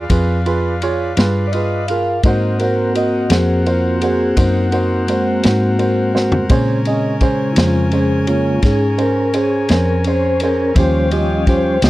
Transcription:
Already playing: B4 D5 F5
0.10 F2 F4 G#4 B4, kick, ride
0.46 F4 G#4 B4, ride
0.82 F4 G#4 C#5, ride
1.17 G2 F4 G#4 B4, snare, ride
1.47 D5
1.52 F4 G#4 B4 D#5, ride
1.88 F4 G#4 A#4 F5, ride
2.23 G#2 A#3 C4 F#4 A#4 C5 D#5 F#5, kick, ride
2.59 F#4 A#4 C5, ride
2.95 F#4 A#4 D#5, ride
3.30 F2 F#4 G#4 A#4 C5, snare, ride
3.66 F4 F#4 A#4 C5, ride
4.01 F#4 G#4 A#4 C5, ride
4.37 F#2 D#4 F#4 A#4 C5, kick, ride
4.71 D#4 F#4 A#4 C5, ride
5.07 G#3 C4 F#4 A#4 C5, ride
5.43 G#2 F#4 A#4 C5, snare, ride
5.79 F#4 A#4 C5, ride
6.14 F#4 A#4 C5, snare
6.32 floor tom
6.49 A#2 C#3 G#3 C#4 G#4 C5 C#5 G#5, kick, ride
6.85 C#4 G#4 D#5, ride
7.21 C#4 G#4 C5, kick, ride
7.52 E4, ride
7.57 F2 C#4 F4 G#4 C5, snare
7.91 C#4 G#4 C5, ride
8.27 C#3 G#3 A#3 C#4 F4 G#4 C#5, ride
8.62 G#2 C#4 G#4 C#5, kick, snare, ride
8.98 C#4 G#4 A#4 C5, ride
9.33 C#4 G#4 C5, ride
9.69 F2 C#4 G#4 A#4 C5, snare, ride
10.04 C#4 G#4 C5, ride
10.40 C#4 G#4 A#4 C5, ride
10.75 D#2 F3 G3 C#4 F4 G4 C5 F5 G5, kick, ride
11.11 C#4 F4 G4 D#5, ride
11.47 C#4 F4 G4 C5, kick, ride
11.82 C#2 C#4 F4 G4 D#5, snare, ride

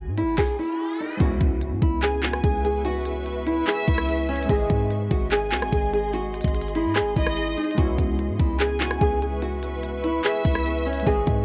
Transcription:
Already playing: F#4, riser
0.07 G#2
0.17 E4, closed hi-hat
0.23 G#1
0.38 G#4, kick, snare
0.59 E4
1.00 D#4
1.17 C#2 G#3 B3 F#4 B4 E5 C#6, kick, closed hi-hat, impact
1.22 C#4 E4
1.41 C#2, kick, closed hi-hat
1.61 closed hi-hat
1.72 G#2
1.82 C#2 E4, kick, closed hi-hat
2.02 G#4 G#5, clap, closed hi-hat
2.23 F#4, clap, closed hi-hat
2.33 cross-stick
2.44 C#2 G#4, kick, closed hi-hat
2.64 G#4, closed hi-hat
2.85 F#4, closed hi-hat
3.05 closed hi-hat
3.26 closed hi-hat
3.47 E4, closed hi-hat
3.67 G#4 E5, clap, closed hi-hat
3.88 C#2 E4, kick, closed hi-hat
3.95 cross-stick, closed hi-hat
4.01 closed hi-hat
4.09 closed hi-hat
4.29 C#4, closed hi-hat
4.36 closed hi-hat
4.43 G#3, closed hi-hat
4.48 G#1 C4 G#4 D#5 C6, kick, closed hi-hat
4.53 G#4
4.70 G#2, kick, closed hi-hat
4.90 closed hi-hat
5.11 G#1 F#4, kick, closed hi-hat
5.31 G#4 G#5, clap, closed hi-hat
5.52 C2 F#4, clap, closed hi-hat
5.62 G#1, cross-stick
5.72 G#1 G#4, kick, closed hi-hat
5.93 G#4, closed hi-hat
6.13 F#4, closed hi-hat
6.34 closed hi-hat
6.41 G#1, kick, closed hi-hat
6.48 closed hi-hat
6.55 closed hi-hat
6.61 closed hi-hat
6.68 closed hi-hat
6.75 E4, closed hi-hat
6.85 G#2
6.96 G#4, cross-stick, clap, closed hi-hat
7.01 G#1
7.16 G#1 E4 D#5, kick, closed hi-hat
7.23 cross-stick, closed hi-hat
7.30 closed hi-hat
7.37 closed hi-hat
7.57 D#4, closed hi-hat
7.64 closed hi-hat
7.71 G#3, closed hi-hat
7.77 C#2 B3 C#4 F#4 B4 E5 C#6, kick, closed hi-hat
7.82 E4
7.98 C#2, kick, closed hi-hat
8.19 closed hi-hat
8.29 G#2
8.39 C#2 E4, kick, closed hi-hat
8.60 G#4 G#5, clap, closed hi-hat
8.80 F#4, clap, closed hi-hat
8.91 cross-stick
9.01 C#2 G#4, kick, closed hi-hat
9.22 G#4, closed hi-hat
9.42 F#4, closed hi-hat
9.63 closed hi-hat
9.83 closed hi-hat
10.04 E4, closed hi-hat
10.24 G#4 E5, clap, closed hi-hat
10.45 C#2 E4, kick, closed hi-hat
10.52 cross-stick, closed hi-hat
10.59 closed hi-hat
10.66 closed hi-hat
10.86 C#4, closed hi-hat
10.93 closed hi-hat
11.00 G#3, closed hi-hat
11.05 G#1 C4 G#4 D#5 C6, kick, closed hi-hat
11.10 G#4
11.27 G#2, kick, closed hi-hat

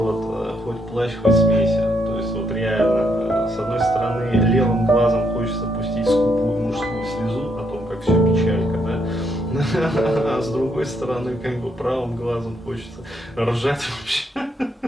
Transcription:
Already playing: A1 E4 A4 A5
1.25 A1 C#5
2.79 E4 B4 D#5
3.30 E5
3.80 F#5
4.34 A1
4.89 D5
6.06 D4 B4
6.74 G5 B5
6.80 D6 B6
8.07 A1 E2 A4
9.92 E4 A4
9.97 C#5

